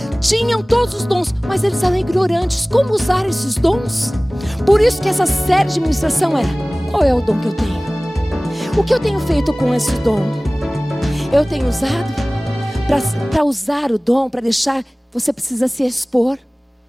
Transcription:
0.00 grand piano D3 A3 C#4, closed hi-hat
0.12 fingered electric bass A1, grand piano A2, kick, closed hi-hat, muted conga
0.28 fingered electric bass A1
0.41 fingered electric bass A2, grand piano G#3 B3, closed hi-hat
0.57 closed hi-hat
0.69 fingered electric bass A1, grand piano G#3 B3, kick, snare, closed hi-hat, high conga
0.86 grand piano A2, closed hi-hat
0.98 fingered electric bass A2, grand piano G#3 B3, closed hi-hat
1.15 closed hi-hat
1.26 fingered electric bass A1, kick, closed hi-hat, muted conga
1.43 grand piano C#3 G#3 B3, snare, closed hi-hat
1.56 fingered electric bass A2, grand piano A2, closed hi-hat, muted conga
1.71 fingered electric bass A2, grand piano C#3 G#3 B3, closed hi-hat
1.84 fingered electric bass A1, grand piano A2, kick, snare, closed hi-hat, high conga
2.01 grand piano C#3 G#3 B3, closed hi-hat
2.13 fingered electric bass A2, grand piano G#3 B3, open hi-hat, high conga
2.29 closed hi-hat, high conga
2.42 fingered electric bass A1, grand piano A2, kick, closed hi-hat, muted conga
2.58 fingered electric bass A1, closed hi-hat
2.71 fingered electric bass A2, grand piano G#3 B3, closed hi-hat
2.87 closed hi-hat
2.99 fingered electric bass A1, grand piano G#3 B3, kick, snare, closed hi-hat, high conga
3.15 grand piano A2
3.27 fingered electric bass A2, grand piano G#3 B3, closed hi-hat
3.45 closed hi-hat
3.56 fingered electric bass A2, kick, closed hi-hat, high tom, muted conga, low conga
3.72 grand piano C#3 G#3 B3, closed hi-hat, high tom
3.85 grand piano A2, fingered electric bass A2, closed hi-hat, mid tom, muted conga
4.01 grand piano C#3 G#3 B3, closed hi-hat, mid tom
4.13 fingered electric bass C2, kick, closed hi-hat, mid tom, high conga
4.30 grand piano C#3 G#3 B3, mid tom
4.43 fingered electric bass C#2, grand piano A2, floor tom, open hi-hat, high conga
4.59 grand piano C#3 G#3 B3, closed hi-hat, floor tom, high conga
4.71 fingered electric bass D2, tonewheel organ D3 A3 C#4 F#4, grand piano D3, string section F#4 F#5, kick, closed hi-hat, crash, muted conga
5.00 fingered electric bass D3, grand piano F#3 C#4, closed hi-hat
5.17 closed hi-hat
5.28 fingered electric bass D2, grand piano F#3 C#4, kick, snare, closed hi-hat, high conga
5.45 grand piano D3, closed hi-hat
5.57 fingered electric bass D3, grand piano F#3 C#4, closed hi-hat
5.74 closed hi-hat
5.85 fingered electric bass D2, kick, closed hi-hat, muted conga, low conga
6.02 grand piano E3 F#3 C#4, snare, closed hi-hat
6.14 grand piano D3, fingered electric bass D3, string section G#4 G#5, closed hi-hat
6.31 grand piano E3 F#3 C#4, closed hi-hat
6.42 fingered electric bass D3, grand piano D3, kick, snare, closed hi-hat, high conga
6.60 grand piano E3 F#3 C#4, closed hi-hat
6.71 fingered electric bass D#2, grand piano F#3 C#4, open hi-hat, high conga
6.88 closed hi-hat
7.01 fingered electric bass E2, tonewheel organ E3 B3 D4 A4, grand piano E3, string section A4 A5, kick, closed hi-hat, muted conga
7.30 fingered electric bass E3, grand piano A3 D4, closed hi-hat
7.46 closed hi-hat
7.58 fingered electric bass E2, grand piano A3 D4, kick, snare, closed hi-hat, high conga
7.75 grand piano E3, closed hi-hat
7.87 fingered electric bass E3, grand piano A3 D4, closed hi-hat
8.03 closed hi-hat
8.15 fingered electric bass E2, kick, closed hi-hat, muted conga
8.31 grand piano F#3 A3 D4, snare, closed hi-hat
8.44 grand piano E3, fingered electric bass E3, closed hi-hat
8.60 grand piano F#3 A3 D4, closed hi-hat
8.72 fingered electric bass E3, kick, snare, closed hi-hat, high conga
8.89 grand piano F#3 A3 D4, closed hi-hat
9.01 fingered electric bass D2, tonewheel organ D3 A3 C#4 F#4, grand piano D3, string section B4 B5, open hi-hat, high conga
9.18 grand piano F#3 C#4 E4, closed hi-hat
9.31 grand piano D3, kick, closed hi-hat, muted conga
9.59 fingered electric bass D3, grand piano C#4 E4, closed hi-hat
9.76 closed hi-hat
9.87 fingered electric bass D2, grand piano C#4 E4, kick, snare, clap, closed hi-hat, high conga
10.05 grand piano D3, closed hi-hat
10.17 fingered electric bass D3, grand piano C#4 E4, closed hi-hat
10.33 closed hi-hat
10.45 fingered electric bass D2, string section A4 A5, kick, closed hi-hat, muted conga, low conga
10.61 grand piano F#3 C#4 E4, snare, closed hi-hat
10.74 fingered electric bass D3, grand piano D3, closed hi-hat, muted conga
10.90 grand piano F#3 C#4 E4, closed hi-hat
11.02 grand piano D3, fingered electric bass D3, kick, snare, clap, closed hi-hat, high conga
11.19 grand piano F#3 C#4 E4, closed hi-hat
11.31 fingered electric bass A1, tonewheel organ A3 G4, grand piano B3 C#4, string section G4 G5, open hi-hat, high conga
11.48 closed hi-hat
11.60 grand piano A2 E3, kick, closed hi-hat, muted conga
11.77 closed hi-hat
11.88 fingered electric bass A2, grand piano B3 C#4, closed hi-hat
12.06 closed hi-hat
12.17 fingered electric bass A1, grand piano B3 C#4, kick, snare, clap, closed hi-hat, high conga
12.33 grand piano A2 E3
12.45 fingered electric bass A2, grand piano B3 C#4, closed hi-hat
12.63 closed hi-hat
12.75 fingered electric bass A1, kick, closed hi-hat, muted conga, low conga
12.91 grand piano G3 B3 C#4, snare, closed hi-hat
13.04 fingered electric bass A2, grand piano A2 E3, closed hi-hat, muted conga
13.20 grand piano G3 B3 C#4, closed hi-hat
13.32 fingered electric bass A2, kick, snare, clap, closed hi-hat, high conga

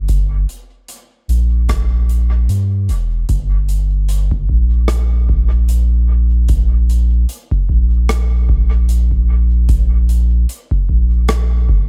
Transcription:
Already playing: sub bass G1
0.08 kick, closed hi-hat
0.49 closed hi-hat
0.88 closed hi-hat
1.28 sub bass A#1, closed hi-hat
1.69 kick, cross-stick, closed hi-hat
2.09 closed hi-hat
2.49 sub bass G2, closed hi-hat
2.88 sub bass E1, closed hi-hat
3.29 sub bass G1, kick, closed hi-hat
3.69 closed hi-hat
4.09 closed hi-hat
4.31 kick
4.49 sub bass A#1, kick
4.88 cross-stick, closed hi-hat
5.29 kick
5.69 closed hi-hat
6.49 kick, closed hi-hat
6.90 closed hi-hat
7.29 closed hi-hat
7.51 kick
7.69 sub bass A#1, kick
8.09 cross-stick, closed hi-hat
8.49 kick
8.89 closed hi-hat
9.11 kick
9.69 kick, closed hi-hat
10.09 closed hi-hat
10.49 closed hi-hat
10.71 kick
10.89 sub bass A#1, kick
11.28 cross-stick, closed hi-hat
11.69 sub bass G1, kick

